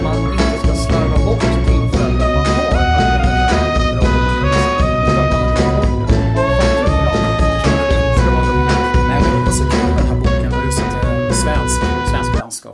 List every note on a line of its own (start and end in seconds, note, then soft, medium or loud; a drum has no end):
0.00 0.25 A1 loud
0.00 1.90 C#5 medium
0.00 1.90 C#6 medium
0.11 0.27 C#4 loud
0.11 0.28 E4 loud
0.11 0.28 A4 loud
0.11 0.28 C#5 loud
0.11 closed hi-hat medium
0.11 tambourine soft
0.25 0.45 B1 medium
0.38 0.47 C#4 medium
0.38 0.54 C#4 medium
0.38 0.54 E4 medium
0.38 0.48 E4 medium
0.38 0.54 A4 medium
0.38 0.48 A4 medium
0.38 0.54 E5 loud
0.38 snare loud
0.38 clap medium
0.38 closed hi-hat medium
0.38 tambourine medium
0.64 0.74 A1 medium
0.64 0.80 C#4 medium
0.64 0.80 E4 medium
0.64 0.80 A4 medium
0.64 0.89 E5 medium
0.64 kick loud
0.64 closed hi-hat medium
0.64 tambourine medium
0.77 0.87 A1 medium
0.89 1.09 B1 medium
0.89 1.06 C#4 medium
0.89 1.06 E4 medium
0.89 1.06 A4 medium
0.89 1.06 C#5 loud
0.89 1.14 F#5 medium
0.89 kick loud
0.89 snare loud
0.89 closed hi-hat medium
1.15 1.36 A1 medium
1.15 1.32 C#4 medium
1.15 1.32 E4 medium
1.15 1.32 A4 medium
1.15 1.32 C#5 medium
1.15 1.40 G#5 medium
1.15 kick medium
1.15 closed hi-hat medium
1.15 tambourine medium
1.29 snare soft
1.40 1.62 B1 medium
1.40 1.57 C#4 loud
1.40 1.51 C#4 medium
1.40 1.57 E4 medium
1.40 1.52 E4 medium
1.40 1.57 A4 medium
1.40 1.52 A4 medium
1.40 1.57 E5 loud
1.40 1.90 A5 medium
1.40 snare loud
1.40 clap medium
1.40 closed hi-hat medium
1.40 tambourine medium
1.67 1.88 A#1 medium
1.67 1.83 C#4 medium
1.67 1.83 E4 medium
1.67 1.83 A4 medium
1.67 1.83 D#5 loud
1.67 kick loud
1.67 closed hi-hat medium
1.67 tambourine soft
1.92 2.23 B1 loud
1.92 2.09 B3 loud
1.92 2.09 D#4 loud
1.92 2.09 F#4 loud
1.92 2.09 B4 loud
1.92 5.28 D#5 medium
1.92 5.28 D#6 medium
1.92 kick loud
1.92 snare loud
1.92 closed hi-hat medium
1.92 tambourine medium
2.19 2.35 B3 loud
2.19 2.35 D#4 medium
2.19 2.35 F#4 medium
2.19 2.35 C#5 loud
2.19 2.76 D#5 loud
2.19 closed hi-hat medium
2.19 tambourine soft
2.34 2.53 C#2 medium
2.45 2.61 B3 medium
2.45 2.55 D#4 medium
2.45 2.62 D#4 medium
2.45 2.61 F#4 medium
2.45 2.56 F#4 medium
2.45 2.61 B4 medium
2.45 2.56 B4 medium
2.45 snare medium
2.45 clap medium
2.45 closed hi-hat medium
2.45 tambourine medium
2.69 2.81 D#2 medium
2.69 2.86 B3 medium
2.69 2.87 D#4 medium
2.69 2.87 F#4 medium
2.69 2.87 B4 medium
2.69 kick loud
2.69 closed hi-hat medium
2.69 tambourine medium
2.75 3.18 F#5 loud
2.85 2.95 D#2 medium
2.96 3.18 B1 medium
2.96 3.13 B3 medium
2.96 3.13 D#4 medium
2.96 3.13 F#4 medium
2.96 3.13 A4 medium
2.96 snare loud
2.96 closed hi-hat medium
3.19 3.39 B3 medium
3.19 3.39 D#4 medium
3.19 3.39 F#4 medium
3.19 3.29 F5 medium
3.23 3.44 B1 medium
3.23 3.39 B4 medium
3.23 kick medium
3.23 closed hi-hat medium
3.23 tambourine medium
3.27 3.54 F#5 loud
3.37 snare soft
3.37 closed hi-hat soft
3.48 3.61 D#2 medium
3.48 3.65 B3 medium
3.48 3.65 D#4 medium
3.48 3.59 D#4 medium
3.48 3.65 F#4 medium
3.48 3.60 F#4 loud
3.48 3.65 B4 medium
3.48 3.60 B4 medium
3.48 snare loud
3.48 clap medium
3.48 closed hi-hat medium
3.48 tambourine medium
3.53 3.77 D#5 medium
3.74 3.86 A1 medium
3.74 3.90 B3 medium
3.74 3.91 D#4 medium
3.74 3.90 F#4 medium
3.74 3.91 B4 medium
3.74 kick loud
3.74 closed hi-hat medium
3.74 tambourine soft
3.79 3.90 D#5 medium
3.91 4.00 A#1 medium
4.01 4.32 B1 medium
4.01 4.17 B3 medium
4.01 4.17 D#4 medium
4.01 4.17 F#4 medium
4.01 4.17 G#4 loud
4.01 4.45 B4 loud
4.01 kick loud
4.01 snare loud
4.01 closed hi-hat medium
4.01 tambourine medium
4.26 4.43 B3 loud
4.26 4.43 D#4 medium
4.26 4.43 F#4 medium
4.26 4.43 B4 loud
4.26 closed hi-hat medium
4.41 4.61 C#2 medium
4.41 4.84 C#5 medium
4.51 4.68 B3 medium
4.51 4.68 D#4 medium
4.51 4.63 D#4 medium
4.51 4.68 F#4 medium
4.51 4.63 F#4 medium
4.51 4.68 B4 medium
4.51 4.64 B4 medium
4.51 clap medium
4.51 closed hi-hat medium
4.51 tambourine medium
4.56 snare loud
4.77 4.90 B1 loud
4.77 4.94 B3 medium
4.77 4.94 D#4 medium
4.77 4.94 F#4 medium
4.77 4.94 B4 medium
4.77 kick loud
4.77 closed hi-hat medium
4.77 tambourine medium
4.82 5.85 D#5 medium
4.93 5.03 B1 medium
5.03 5.26 C#2 loud
5.03 5.20 B3 medium
5.03 5.20 D#4 medium
5.03 5.20 F#4 medium
5.03 5.20 B4 medium
5.03 closed hi-hat medium
5.03 tambourine soft
5.08 snare loud
5.29 5.52 B1 medium
5.29 5.46 B3 medium
5.29 5.46 D#4 medium
5.29 5.46 F#4 medium
5.29 5.46 B4 medium
5.29 6.08 B4 medium
5.29 6.08 B5 medium
5.29 kick medium
5.29 closed hi-hat medium
5.29 tambourine medium
5.46 snare soft
5.55 5.77 C#2 medium
5.55 5.72 B3 loud
5.55 5.72 D#4 loud
5.55 5.67 D#4 medium
5.55 5.72 F#4 loud
5.55 5.67 F#4 medium
5.55 5.72 C#5 loud
5.55 clap medium
5.55 closed hi-hat loud
5.55 tambourine medium
5.59 5.68 B4 medium
5.59 snare loud
5.82 6.03 G#1 medium
5.82 5.99 B3 medium
5.82 5.99 D#4 medium
5.82 5.99 F#4 medium
5.82 5.99 B4 loud
5.82 kick loud
5.82 closed hi-hat medium
5.82 tambourine soft
6.07 6.39 A1 loud
6.07 6.25 C#4 loud
6.07 6.25 E4 loud
6.07 6.25 A4 loud
6.07 7.38 A4 medium
6.07 6.25 C#5 loud
6.07 7.37 A5 medium
6.07 kick loud
6.07 snare loud
6.07 closed hi-hat medium
6.07 tambourine medium
6.34 6.51 C#4 loud
6.34 6.51 E4 medium
6.34 6.51 A4 medium
6.34 6.84 C#5 loud
6.34 6.51 E5 loud
6.34 closed hi-hat medium
6.48 6.68 B1 medium
6.60 6.77 C#4 medium
6.60 6.71 C#4 medium
6.60 6.76 E4 medium
6.60 6.71 E4 medium
6.60 6.76 A4 medium
6.60 6.72 A4 medium
6.60 snare loud
6.60 clap medium
6.60 closed hi-hat medium
6.60 tambourine loud
6.83 7.03 E4 medium
6.83 7.03 A4 medium
6.83 6.90 D5 medium
6.83 tambourine medium
6.87 6.97 C#2 medium
6.87 7.03 C#4 medium
6.87 7.03 D#5 medium
6.87 7.40 D#5 loud
6.87 kick loud
6.87 closed hi-hat medium
6.99 7.10 C#2 medium
7.12 7.33 A1 medium
7.12 7.29 C#4 medium
7.12 7.28 E4 medium
7.12 7.29 A4 medium
7.12 7.29 C#5 medium
7.12 snare loud
7.12 closed hi-hat medium
7.12 tambourine soft
7.38 7.59 A1 medium
7.38 7.55 C#4 medium
7.38 7.55 E4 medium
7.38 8.16 G#4 medium
7.38 7.55 A4 medium
7.38 7.55 C#5 medium
7.38 7.67 D#5 loud
7.38 8.16 G#5 medium
7.38 kick medium
7.38 closed hi-hat medium
7.38 tambourine medium
7.51 closed hi-hat soft
7.64 7.75 C#2 medium
7.64 7.80 C#4 medium
7.64 7.74 C#4 medium
7.64 7.80 E4 medium
7.64 7.75 E4 medium
7.64 7.81 A4 medium
7.64 7.75 A4 medium
7.64 7.80 C#5 loud
7.64 8.20 C#5 loud
7.64 snare loud
7.64 clap medium
7.64 closed hi-hat loud
7.64 tambourine medium
7.90 8.01 A1 medium
7.90 8.06 C#4 medium
7.90 8.07 E4 medium
7.90 8.07 A4 medium
7.90 8.06 B4 medium
7.90 kick loud
7.90 closed hi-hat medium
7.90 tambourine medium
8.03 8.14 A#1 medium
8.16 8.47 B1 loud
8.16 8.33 B3 medium
8.16 8.33 D#4 medium
8.16 9.18 F#4 medium
8.16 8.33 F#4 medium
8.16 8.33 B4 loud
8.16 10.00 B4 medium
8.16 9.19 F#5 medium
8.16 kick loud
8.16 snare loud
8.16 closed hi-hat loud
8.16 tambourine medium
8.43 8.59 B3 loud
8.43 8.59 D#4 medium
8.43 8.59 F#4 medium
8.43 8.59 B4 loud
8.43 closed hi-hat medium
8.43 tambourine soft
8.54 8.75 C#2 medium
8.68 8.84 B3 medium
8.68 8.78 D#4 medium
8.68 8.85 D#4 medium
8.68 8.85 F#4 medium
8.68 8.79 F#4 medium
8.68 8.85 B4 medium
8.68 8.79 B4 medium
8.68 snare loud
8.68 clap loud
8.68 closed hi-hat medium
8.68 tambourine medium
8.94 9.05 B1 medium
8.94 9.10 B3 medium
8.94 9.10 D#4 medium
8.94 9.10 F#4 medium
8.94 9.10 B4 loud
8.94 kick loud
8.94 closed hi-hat medium
8.94 tambourine medium
9.06 9.17 B1 medium
9.20 9.36 B3 medium
9.20 9.36 D#4 medium
9.20 9.36 F#4 medium
9.20 10.23 B4 medium
9.20 9.37 C#5 loud
9.20 10.23 B5 medium
9.20 kick medium
9.20 snare loud
9.20 closed hi-hat medium
9.20 tambourine soft
9.33 9.43 B2 loud
9.33 closed hi-hat medium
9.46 9.57 B1 medium
9.46 9.63 B3 medium
9.46 9.62 D#4 medium
9.46 9.63 F#4 medium
9.46 9.63 B4 loud
9.46 kick medium
9.46 closed hi-hat medium
9.46 tambourine medium
9.58 9.69 C#2 medium
9.58 snare soft
9.58 closed hi-hat soft
9.71 9.88 B3 loud
9.71 9.88 D#4 medium
9.71 9.82 D#4 medium
9.71 9.89 F#4 loud
9.71 9.83 F#4 medium
9.71 9.83 B4 medium
9.71 9.89 C#5 loud
9.71 snare loud
9.71 clap medium
9.71 closed hi-hat medium
9.71 tambourine medium
9.85 9.95 D#2 medium
9.98 10.08 A1 medium
9.98 10.14 B3 medium
9.98 10.15 D#4 medium
9.98 10.14 F#4 medium
9.98 10.15 C#5 loud
9.98 kick medium
9.98 closed hi-hat medium
9.98 tambourine soft
10.11 10.22 A#1 medium
10.24 10.55 B1 medium
10.24 10.40 B3 medium
10.24 10.40 D#4 medium
10.24 10.40 F#4 medium
10.24 10.40 B4 medium
10.24 10.38 C#5 medium
10.24 kick loud
10.24 snare loud
10.24 closed hi-hat medium
10.50 10.66 B3 medium
10.50 10.66 D#4 medium
10.50 10.66 F#4 medium
10.50 10.67 G#4 medium
10.50 11.05 B4 medium
10.50 closed hi-hat medium
10.63 10.73 C#2 medium
10.76 10.96 F#1 medium
10.76 10.93 B3 medium
10.76 10.86 D#4 medium
10.76 10.93 D#4 medium
10.76 10.93 F#4 medium
10.76 10.87 F#4 medium
10.76 10.93 G#4 medium
10.76 10.87 B4 medium
10.76 snare medium
10.76 closed hi-hat medium
11.02 11.23 B2 medium
11.02 11.19 B3 medium
11.02 11.19 D#4 medium
11.02 11.19 F#4 medium
11.02 11.19 B4 medium
11.02 11.32 C#5 medium
11.02 kick medium
11.02 closed hi-hat medium
11.28 11.49 B1 medium
11.28 11.44 B3 medium
11.28 11.45 D#4 medium
11.28 11.45 F#4 medium
11.28 11.45 B4 medium
11.28 12.37 B4 medium
11.28 snare loud
11.28 closed hi-hat medium
11.55 11.75 B1 medium
11.55 11.71 B3 medium
11.55 11.71 D#4 medium
11.55 11.71 F#4 medium
11.55 11.71 A4 loud
11.55 kick medium
11.55 closed hi-hat medium
11.69 snare soft
11.81 11.91 D#2 medium
11.81 11.97 B3 medium
11.81 11.91 D#4 medium
11.81 11.97 D#4 medium
11.81 11.91 F#4 medium
11.81 11.98 F#4 medium
11.81 11.97 G#4 medium
11.81 11.92 B4 medium
11.81 snare loud
11.81 closed hi-hat medium
12.07 12.18 A1 medium
12.07 12.23 B3 medium
12.07 12.23 D#4 medium
12.07 12.23 F#4 medium
12.07 12.23 G#4 medium
12.07 kick medium
12.07 closed hi-hat medium
12.21 12.31 A#1 medium
12.33 12.41 B1 medium
12.33 12.41 B3 medium
12.33 12.41 D#4 medium
12.33 12.41 F#4 medium
12.33 12.41 G#4 loud
12.33 12.41 D#5 loud
12.33 kick loud
12.33 snare loud
12.33 closed hi-hat medium